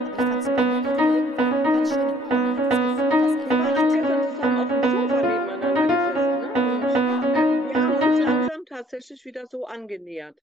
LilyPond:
\new Staff \with { instrumentName = "Upright piano" } { \time 4/4 \key b \lydian \tempo 4 = 113 r16 b8 cis'16 b8 cis'16 dis'8 r16 b16 cis'16 dis'8 cis'8 | r16 b8 cis'16 b8 cis'16 dis'8 r16 b16 cis'16 dis'8 cis'8 | r16 b8 cis'16 b8 cis'16 eis'8 r16 cis'16 dis'16 eis'8 cis'8 | r16 b8 cis'16 b8 cis'16 dis'8 r16 b16 cis'16 dis'8 b8 | }